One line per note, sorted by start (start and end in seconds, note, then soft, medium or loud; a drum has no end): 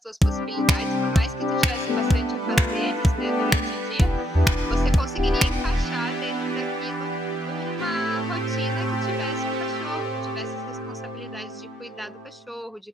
0.21 1.85 C3 medium
0.21 0.43 G3 medium
0.21 0.44 C4 medium
0.21 1.85 C4 medium
0.21 0.44 D4 medium
0.21 1.85 D4 medium
0.21 0.44 G4 medium
0.21 1.85 G4 medium
0.21 kick loud
0.57 1.08 G3 medium
0.57 1.08 C4 medium
0.57 1.08 D4 medium
0.57 1.08 G4 medium
0.69 finger snap loud
0.69 kick loud
1.16 kick loud
1.39 1.84 G3 medium
1.39 1.84 C4 medium
1.39 1.84 D4 medium
1.39 1.84 G4 medium
1.63 finger snap loud
1.63 kick loud
1.87 3.98 G3 medium
1.87 2.34 A3 medium
1.87 2.34 B3 medium
1.87 2.34 D4 medium
1.87 3.98 D4 medium
1.87 2.34 G4 loud
1.87 3.98 A4 medium
1.87 3.98 B4 medium
2.11 kick loud
2.46 2.90 A3 medium
2.46 2.90 B3 medium
2.46 2.90 D4 medium
2.46 2.90 F4 medium
2.58 finger snap loud
2.58 kick loud
3.05 kick loud
3.16 3.68 A3 medium
3.16 3.68 B3 medium
3.16 3.68 D4 medium
3.16 3.68 G4 loud
3.52 finger snap loud
3.52 kick loud
3.99 4.17 E1 medium
3.99 7.74 E3 medium
3.99 4.21 B3 medium
3.99 7.74 B3 medium
3.99 4.21 D4 medium
3.99 7.74 D4 medium
3.99 4.22 E4 medium
3.99 4.22 G4 medium
3.99 7.74 G4 medium
3.99 kick loud
4.35 4.44 E2 loud
4.35 4.86 B3 medium
4.35 4.86 D4 medium
4.35 4.86 E4 medium
4.35 4.87 G4 medium
4.47 4.64 E1 medium
4.47 finger snap loud
4.47 kick loud
4.71 4.96 E1 loud
4.94 kick loud
5.18 5.35 D1 medium
5.18 5.62 B3 medium
5.18 5.62 D4 medium
5.18 5.62 E4 medium
5.18 5.62 G4 loud
5.41 5.59 E1 medium
5.41 finger snap loud
5.41 kick loud
5.65 5.82 D#1 loud
7.77 12.20 A2 medium
7.77 12.21 A3 medium
7.77 12.21 C4 medium
7.77 12.21 G4 medium